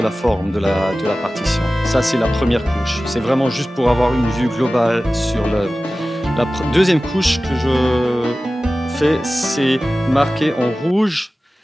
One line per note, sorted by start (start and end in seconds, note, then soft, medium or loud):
0.01 0.25 F3 medium
0.01 0.26 D5 medium
0.27 0.79 E2 loud
0.66 0.91 D3 medium
0.66 0.87 B3 medium
0.66 0.87 D4 medium
0.66 0.88 E4 medium
0.66 0.88 G#4 medium
0.66 0.93 B4 loud
0.66 0.88 B4 medium
0.92 1.05 E3 medium
0.92 1.06 C5 medium
1.05 1.34 G#3 loud
1.05 1.27 B3 medium
1.05 1.27 D4 medium
1.05 1.27 E4 medium
1.05 1.27 G#4 medium
1.05 1.27 B4 medium
1.05 1.37 E5 loud
1.35 1.43 F3 medium
1.35 1.45 D5 loud
1.44 1.97 A1 loud
1.44 2.42 E3 medium
1.44 2.43 E4 medium
1.44 2.43 C5 loud
1.84 2.06 A3 medium
1.84 2.06 C4 medium
1.84 2.06 E4 medium
1.84 2.06 A4 medium
1.84 2.06 C5 medium
2.24 2.44 C2 medium
2.24 2.46 A3 medium
2.24 2.45 A3 medium
2.24 2.46 C4 medium
2.24 2.46 E4 medium
2.24 2.47 A4 medium
2.24 2.47 C5 medium
2.24 2.48 F5 medium
2.46 2.64 D2 medium
2.46 2.65 G#3 medium
2.46 2.67 E5 medium
2.66 3.18 D2 medium
2.66 2.95 F3 medium
2.66 3.23 F4 medium
2.66 2.98 D5 medium
2.96 3.25 G3 medium
2.96 3.28 E5 medium
3.04 3.26 A3 soft
3.04 3.27 D4 medium
3.04 3.27 F4 medium
3.04 3.27 A4 medium
3.26 3.45 F3 medium
3.26 3.43 D5 medium
3.44 3.83 F3 medium
3.44 3.66 A3 medium
3.44 3.66 D4 medium
3.44 3.67 F4 medium
3.44 3.67 A4 medium
3.44 3.87 D5 medium
3.86 4.37 A#1 medium
3.86 4.23 D3 medium
3.86 4.42 D4 medium
3.86 4.24 A#4 loud
4.24 4.44 D3 medium
4.24 4.45 A#3 medium
4.24 4.46 D4 medium
4.24 4.46 F4 soft
4.24 4.46 A#4 medium
4.24 4.47 A#4 medium
4.45 4.63 E3 medium
4.45 4.66 C#5 medium
4.64 4.84 F3 medium
4.64 4.86 A#3 medium
4.64 4.86 D4 medium
4.64 4.86 F4 soft
4.64 4.86 A#4 medium
4.64 4.85 D5 medium
4.85 5.03 F3 medium
4.85 5.06 D5 medium
5.04 5.56 A1 medium
5.04 5.32 E3 medium
5.04 5.61 E4 medium
5.04 5.36 C#5 medium
5.35 5.63 F3 medium
5.35 5.66 D5 medium
5.44 5.65 A3 medium
5.44 5.65 C#4 medium
5.44 5.65 E4 medium
5.44 5.65 A4 medium
5.65 5.82 E3 medium
5.65 5.84 C#5 loud
5.83 5.91 E3 medium
5.83 6.04 A3 medium
5.83 6.04 C#4 medium
5.83 6.05 E4 medium
5.83 6.05 A4 medium
5.83 5.91 C#5 medium
5.91 5.98 F3 medium
5.91 5.99 D5 medium
5.99 6.22 E3 medium
5.99 6.22 C#5 medium
6.24 6.76 D2 loud
6.24 6.61 D3 medium
6.24 6.81 F4 medium
6.24 6.64 A4 medium
6.63 7.00 D3 medium
6.63 6.84 D4 medium
6.63 6.84 E4 medium
6.63 6.84 F4 medium
6.63 6.84 A4 medium
6.63 7.06 A4 medium
7.03 7.22 F2 medium
7.03 7.23 D4 medium
7.03 7.24 D4 medium
7.03 7.24 E4 medium
7.03 7.25 F4 medium
7.03 7.25 A4 medium
7.03 7.26 A5 medium
7.25 7.42 E2 medium
7.25 7.43 A#3 medium
7.25 7.45 G5 medium
7.43 7.96 D#2 medium
7.43 7.72 A3 medium
7.43 8.01 A4 medium
7.43 7.76 F#5 medium
7.75 8.03 B3 medium
7.75 8.06 G#5 medium
7.84 8.05 B3 medium
7.84 8.05 D#4 medium
7.84 8.05 F#4 medium
7.84 8.05 A4 medium
8.04 8.22 A3 medium
8.04 8.24 F#5 medium
8.23 8.45 B3 medium
8.23 8.43 D#4 medium
8.23 8.45 D#4 medium
8.23 8.45 F#4 soft
8.23 8.45 A4 medium
8.23 8.45 B5 medium
8.44 8.62 B3 medium
8.44 8.62 G#5 medium
8.64 9.16 E2 medium
8.64 8.92 B3 loud
8.64 9.21 D5 medium
8.64 8.92 G5 medium
8.93 9.22 C#4 medium
8.93 9.25 A5 medium
9.04 9.24 B3 medium
9.04 9.24 D4 medium
9.04 9.25 E4 medium
9.04 9.25 G4 medium
9.24 9.42 B3 medium
9.24 9.43 G5 medium
9.43 9.62 G3 medium
9.43 9.64 B3 medium
9.43 9.64 D4 soft
9.43 9.64 E4 medium
9.43 9.64 G4 medium
9.43 9.65 E5 medium
9.62 9.80 F3 medium
9.62 9.83 D5 medium
9.81 10.34 A1 loud
9.81 10.10 E3 medium
9.81 10.38 E4 medium
9.81 10.13 C#5 loud
10.11 10.21 F3 medium
10.11 10.21 D5 medium
10.19 10.41 E3 medium
10.19 10.42 A3 medium
10.19 10.42 C#4 medium
10.19 10.43 E4 medium
10.19 10.43 A4 medium
10.19 10.41 C#5 loud
10.41 10.60 F3 medium
10.41 10.61 D5 medium
10.59 10.89 A3 medium
10.59 10.82 A3 medium
10.59 10.82 C#4 medium
10.59 10.82 E4 medium
10.59 10.82 A4 medium
10.59 10.91 E5 medium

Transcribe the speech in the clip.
la forme de la, partition. Ça, c'est la première couche. C'est vraiment juste pour avoir une vue globale sur l'œuvre. La deuxième couche que je fais, c'est marquer en rouge